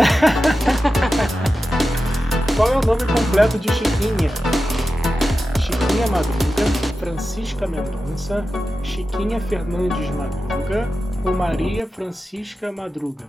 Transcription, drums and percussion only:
0.10 kick, closed hi-hat
0.27 cross-stick, closed hi-hat, cabasa
0.44 snare, closed hi-hat
0.61 snare, closed hi-hat, cabasa
0.69 cross-stick, snare, closed hi-hat, cabasa
0.74 snare, closed hi-hat
0.78 closed hi-hat
0.95 kick, snare, closed hi-hat, cabasa
1.03 cross-stick
1.12 snare, closed hi-hat
1.20 kick, cross-stick, snare
1.29 closed hi-hat, open hi-hat, cabasa
1.46 kick, closed hi-hat
1.55 snare
1.63 cross-stick, closed hi-hat, cabasa
1.72 snare
1.80 snare, closed hi-hat
1.97 snare, closed hi-hat, cabasa
2.06 snare, cabasa
2.14 closed hi-hat
2.31 closed hi-hat, cabasa
2.48 snare, closed hi-hat
2.57 kick
2.65 closed hi-hat, open hi-hat, cabasa
2.82 kick, closed hi-hat
3.00 cross-stick, closed hi-hat, cabasa
3.17 snare, closed hi-hat
3.34 closed hi-hat, cabasa
3.42 cross-stick, snare, cabasa
3.51 closed hi-hat
3.68 kick, closed hi-hat, cabasa
3.76 cross-stick, snare
3.85 snare, closed hi-hat
3.93 kick, cross-stick
4.02 closed hi-hat, open hi-hat, cabasa
4.19 kick, closed hi-hat
4.28 snare
4.36 cross-stick, closed hi-hat, cabasa
4.45 snare
4.53 snare, closed hi-hat
4.70 snare, closed hi-hat, cabasa
4.74 snare, closed hi-hat
4.79 snare, closed hi-hat, cabasa
4.87 closed hi-hat
5.04 closed hi-hat, cabasa
5.21 snare, closed hi-hat
5.30 kick
5.38 closed hi-hat, open hi-hat, cabasa
5.55 kick, closed hi-hat
5.72 cross-stick, snare, closed hi-hat, cabasa
5.81 snare, closed hi-hat
5.89 snare, closed hi-hat
6.06 closed hi-hat, cabasa
6.15 cross-stick, snare, cabasa
6.23 closed hi-hat
6.32 snare, cabasa
6.40 kick, snare, closed hi-hat, cabasa
6.49 snare
6.58 snare, closed hi-hat
6.66 kick, snare
6.75 snare, closed hi-hat, open hi-hat, cabasa
6.83 snare, closed hi-hat
7.00 snare
7.09 closed hi-hat
7.17 snare
7.43 snare
7.51 snare
7.60 closed hi-hat
7.94 closed hi-hat
8.11 closed hi-hat, open hi-hat
8.28 closed hi-hat
8.45 closed hi-hat
8.62 closed hi-hat
8.79 closed hi-hat
8.88 snare
8.96 closed hi-hat
9.22 snare
9.30 closed hi-hat
9.64 closed hi-hat
9.73 snare
9.81 closed hi-hat
9.90 snare
10.16 snare, closed hi-hat
10.24 snare
10.33 closed hi-hat
10.84 closed hi-hat, open hi-hat
11.01 closed hi-hat
11.18 closed hi-hat
11.52 snare, closed hi-hat
11.60 snare, closed hi-hat
11.65 snare, closed hi-hat
11.69 closed hi-hat

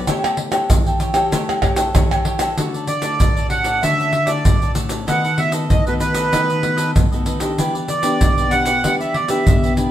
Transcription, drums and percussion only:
0.07 pandeiro, tamborim, shaker, surdo
0.24 pandeiro, tamborim, shaker
0.37 pandeiro
0.52 pandeiro, tamborim, shaker
0.70 pandeiro, shaker, surdo
0.86 pandeiro, shaker
1.00 pandeiro, shaker
1.14 pandeiro, tamborim, shaker
1.32 pandeiro, shaker, surdo
1.49 pandeiro, tamborim, shaker
1.62 pandeiro, tamborim, surdo
1.76 pandeiro, shaker
1.95 pandeiro, tamborim, shaker, surdo
2.11 pandeiro, tamborim, shaker
2.25 pandeiro
2.39 pandeiro, tamborim, shaker
2.58 pandeiro, shaker, surdo
2.74 pandeiro, shaker
2.87 pandeiro, shaker
3.02 pandeiro, shaker
3.20 pandeiro, shaker, surdo
3.37 pandeiro, shaker
3.50 pandeiro
3.64 pandeiro, shaker
3.83 pandeiro, shaker, surdo
4.00 pandeiro, shaker
4.13 pandeiro
4.27 pandeiro, shaker
4.45 pandeiro, shaker, surdo
4.62 pandeiro, shaker
4.75 pandeiro, shaker
4.89 pandeiro, shaker
5.08 pandeiro, shaker, surdo
5.25 pandeiro, shaker
5.38 pandeiro
5.52 pandeiro, shaker
5.70 pandeiro, shaker, surdo
5.87 pandeiro, shaker
6.00 pandeiro, shaker
6.14 pandeiro, shaker
6.33 pandeiro, shaker, surdo
6.50 pandeiro, shaker
6.63 pandeiro
6.78 pandeiro, shaker
6.96 pandeiro, shaker, surdo
7.12 pandeiro, shaker
7.26 pandeiro, shaker
7.40 pandeiro, shaker
7.58 pandeiro, shaker, surdo
7.75 pandeiro, shaker
7.88 pandeiro, shaker
8.03 pandeiro, shaker
8.21 pandeiro, shaker, surdo
8.38 pandeiro, shaker
8.51 pandeiro, shaker
8.66 pandeiro, shaker
8.84 pandeiro, shaker, surdo
9.01 pandeiro, shaker
9.14 pandeiro
9.28 pandeiro, shaker
9.47 pandeiro, shaker, surdo
9.64 pandeiro, shaker
9.77 pandeiro, shaker

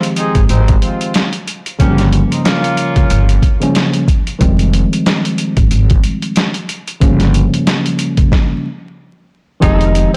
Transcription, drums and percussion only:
0.03 closed hi-hat
0.16 closed hi-hat
0.35 kick, closed hi-hat
0.49 closed hi-hat
0.68 kick, closed hi-hat
0.82 closed hi-hat
1.01 closed hi-hat
1.14 snare, closed hi-hat
1.33 closed hi-hat
1.48 closed hi-hat
1.66 closed hi-hat
1.80 kick, closed hi-hat
1.98 snare, closed hi-hat
2.13 closed hi-hat
2.32 closed hi-hat
2.45 snare, closed hi-hat
2.64 closed hi-hat
2.77 closed hi-hat
2.96 kick, closed hi-hat
3.10 closed hi-hat
3.29 closed hi-hat
3.42 kick, closed hi-hat
3.62 closed hi-hat
3.75 snare, closed hi-hat
3.94 closed hi-hat
4.08 kick, closed hi-hat
4.27 closed hi-hat
4.41 kick, closed hi-hat
4.59 closed hi-hat
4.73 closed hi-hat
4.93 closed hi-hat
5.06 snare, closed hi-hat
5.25 closed hi-hat
5.38 closed hi-hat
5.57 kick, closed hi-hat
5.71 closed hi-hat
5.90 kick, closed hi-hat
6.04 closed hi-hat
6.22 closed hi-hat
6.36 snare, closed hi-hat
6.54 closed hi-hat
6.69 closed hi-hat
6.88 closed hi-hat
7.01 kick, closed hi-hat
7.20 snare, closed hi-hat
7.34 closed hi-hat
7.54 closed hi-hat
7.67 snare, closed hi-hat
7.86 closed hi-hat
7.99 closed hi-hat
8.17 kick, closed hi-hat
8.32 kick, snare
9.62 kick, closed hi-hat
9.81 closed hi-hat
9.95 closed hi-hat

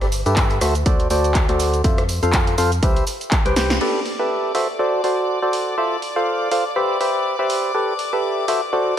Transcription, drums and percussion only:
0.01 cross-stick, closed hi-hat, tambourine
0.12 open hi-hat, tambourine, shaker
0.26 closed hi-hat, tambourine, shaker
0.36 kick, clap, closed hi-hat, tambourine, shaker
0.50 closed hi-hat, tambourine
0.61 cross-stick, open hi-hat, tambourine, shaker
0.75 closed hi-hat, tambourine, shaker
0.86 kick, closed hi-hat, tambourine, shaker
0.99 closed hi-hat, tambourine
1.10 open hi-hat, tambourine, shaker
1.24 closed hi-hat, tambourine, shaker
1.35 kick, clap, closed hi-hat, tambourine, shaker
1.49 closed hi-hat, tambourine
1.60 open hi-hat, tambourine, shaker
1.74 closed hi-hat, tambourine, shaker
1.84 kick, closed hi-hat, tambourine, shaker
1.98 cross-stick, closed hi-hat, tambourine
2.09 open hi-hat, tambourine, shaker
2.23 closed hi-hat, tambourine, shaker
2.32 kick, clap, closed hi-hat, tambourine, shaker
2.47 closed hi-hat, tambourine
2.58 open hi-hat, tambourine, shaker
2.72 closed hi-hat, tambourine, shaker
2.83 kick, closed hi-hat, tambourine, shaker
2.96 closed hi-hat, tambourine
3.07 open hi-hat, tambourine, shaker
3.21 closed hi-hat, tambourine, shaker
3.31 kick, clap, closed hi-hat, tambourine, shaker
3.45 closed hi-hat, tambourine
3.56 snare, open hi-hat, tambourine, shaker
3.70 snare, closed hi-hat, tambourine, shaker
3.81 crash
4.06 open hi-hat
4.55 open hi-hat
5.04 open hi-hat
5.53 open hi-hat
6.02 open hi-hat
6.51 open hi-hat
7.01 open hi-hat
7.50 open hi-hat
7.99 open hi-hat
8.48 open hi-hat

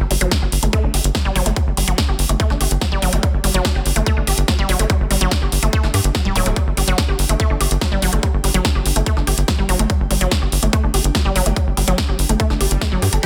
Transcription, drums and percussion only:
0.11 open hi-hat
0.21 closed hi-hat
0.31 kick, snare, closed hi-hat
0.52 open hi-hat
0.63 closed hi-hat
0.73 kick, closed hi-hat
0.94 open hi-hat
1.04 closed hi-hat
1.15 kick, snare, closed hi-hat
1.36 open hi-hat
1.46 closed hi-hat
1.56 kick, closed hi-hat
1.77 open hi-hat
1.88 closed hi-hat
1.98 kick, snare, closed hi-hat
2.19 open hi-hat
2.29 closed hi-hat
2.40 kick, closed hi-hat
2.50 snare
2.61 open hi-hat
2.71 closed hi-hat
2.81 kick, snare, closed hi-hat
3.02 open hi-hat
3.13 closed hi-hat
3.23 kick, closed hi-hat
3.44 open hi-hat
3.54 closed hi-hat
3.65 kick, snare, closed hi-hat
3.86 open hi-hat
3.96 closed hi-hat
4.06 kick, closed hi-hat
4.27 open hi-hat
4.38 closed hi-hat
4.48 kick, snare, closed hi-hat
4.69 open hi-hat
4.79 closed hi-hat
4.90 kick, closed hi-hat
5.11 open hi-hat
5.21 closed hi-hat
5.31 kick, snare, closed hi-hat
5.52 open hi-hat
5.63 closed hi-hat
5.73 kick, closed hi-hat
5.83 snare
5.94 open hi-hat
6.04 closed hi-hat
6.15 kick, snare, closed hi-hat
6.36 open hi-hat
6.46 closed hi-hat
6.56 kick, closed hi-hat
6.77 open hi-hat
6.88 closed hi-hat
6.98 kick, snare, closed hi-hat
7.19 open hi-hat
7.29 closed hi-hat
7.40 kick, closed hi-hat
7.61 open hi-hat
7.71 closed hi-hat
7.81 kick, snare, closed hi-hat
8.02 open hi-hat
8.13 closed hi-hat
8.23 kick, closed hi-hat
8.44 open hi-hat
8.54 closed hi-hat
8.65 kick, snare, closed hi-hat
8.86 open hi-hat
8.96 closed hi-hat
9.06 kick, closed hi-hat
9.17 snare
9.27 open hi-hat
9.38 closed hi-hat
9.48 kick, snare, closed hi-hat
9.69 open hi-hat
9.79 closed hi-hat
9.90 kick, closed hi-hat
10.11 open hi-hat
10.21 closed hi-hat
10.31 kick, snare, closed hi-hat
10.52 open hi-hat
10.63 closed hi-hat
10.73 kick, closed hi-hat
10.94 open hi-hat
11.04 closed hi-hat
11.15 kick, snare, closed hi-hat
11.36 open hi-hat
11.46 closed hi-hat
11.56 kick, closed hi-hat
11.77 open hi-hat
11.88 closed hi-hat
11.98 kick, snare, closed hi-hat
12.19 open hi-hat
12.29 closed hi-hat
12.40 kick, closed hi-hat
12.50 snare
12.61 open hi-hat
12.71 closed hi-hat
12.81 kick, snare, closed hi-hat
13.02 open hi-hat
13.13 closed hi-hat

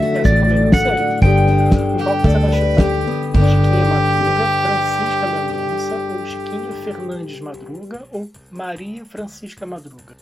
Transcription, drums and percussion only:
0.01 snare
0.13 snare
0.24 kick, snare
0.48 snare
0.72 kick, snare, hi-hat pedal
0.97 snare
1.09 snare
1.21 kick, snare
1.46 snare
1.72 kick, snare, hi-hat pedal
1.98 snare
2.24 kick, snare
2.51 snare
2.78 kick, snare, hi-hat pedal
3.06 snare
3.34 kick, crash

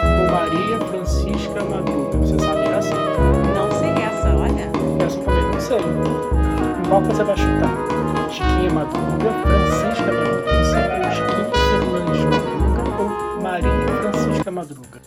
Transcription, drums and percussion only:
0.02 davul low
0.18 davul high
0.29 davul high
0.44 davul high
0.56 davul high
0.70 davul high
0.81 davul high
1.07 davul low
1.34 davul high
1.49 davul high
1.60 davul high
1.75 davul high
1.87 davul high
2.02 davul high
2.14 davul low
2.39 davul high
2.53 davul high
2.66 davul high
2.81 davul high
2.92 davul high
3.06 davul high
3.18 davul low
3.44 davul high
3.59 davul high
3.71 davul high
3.85 davul high
3.97 davul high
4.11 davul high
4.23 davul low
4.37 davul high
4.49 davul high
4.63 davul high
4.74 davul high
4.90 davul high
5.00 davul high
5.15 davul high
5.27 davul low
5.41 davul high
5.53 davul high
5.79 davul high
6.05 davul high
6.19 davul high
6.31 davul low
6.45 davul high
6.58 davul high
6.84 davul high
7.11 davul high
7.25 davul high
7.37 davul low
7.52 davul high
7.64 davul high
7.90 davul high
8.17 davul high
8.32 davul high
8.43 davul low
8.58 davul high
8.69 davul high
8.84 davul high
8.95 davul high
9.09 davul high
9.20 davul high
9.34 davul high
9.45 davul low
9.61 davul high
9.72 davul high
9.99 davul high
10.25 davul high
10.40 davul high
10.51 davul low
10.65 davul high
10.77 davul high
11.04 davul high
11.29 davul high
11.44 davul high
11.56 davul low
11.70 davul high
11.82 davul high
12.07 davul high
12.34 davul high
12.60 davul low
12.74 davul high
12.86 davul high
13.01 davul high
13.62 davul low
13.76 davul high
13.88 davul high
14.14 davul high
14.40 davul high

